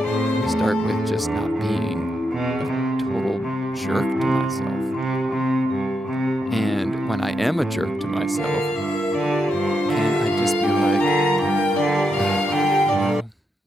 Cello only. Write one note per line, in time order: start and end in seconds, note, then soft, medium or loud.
0.04 0.35 A2 medium
0.43 0.73 E2 medium
0.81 1.11 A2 medium
1.18 1.49 E2 loud
1.56 1.86 A2 medium
1.93 2.23 E2 medium
2.31 2.61 B2 loud
2.68 2.99 C3 medium
3.05 3.36 G2 medium
3.43 3.74 C3 medium
3.81 4.11 G2 medium
4.18 4.49 C3 medium
4.56 4.87 G2 medium
4.94 5.24 C3 medium
5.31 5.62 C3 medium
5.69 6.00 G2 medium
6.08 6.38 C3 medium
6.45 6.76 G2 medium
6.83 7.14 C3 medium
7.22 7.53 G2 medium
7.61 7.78 A2 medium
7.80 7.97 G2 medium
7.99 8.30 G2 medium
8.37 8.68 D3 medium
8.75 9.06 G2 medium
9.13 9.44 D3 medium
9.52 9.82 G2 medium
9.89 10.19 D3 medium
10.26 10.57 G2 medium
10.63 10.94 G2 medium
11.01 11.32 D3 medium
11.39 11.70 G2 medium
11.76 12.07 D3 medium
12.15 12.45 G2 medium
12.51 12.82 D3 medium
12.89 13.20 G2 medium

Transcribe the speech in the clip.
Let me start with just not being a total jerk to myself. And when I am a jerk to myself, can I just be like, ah, you know,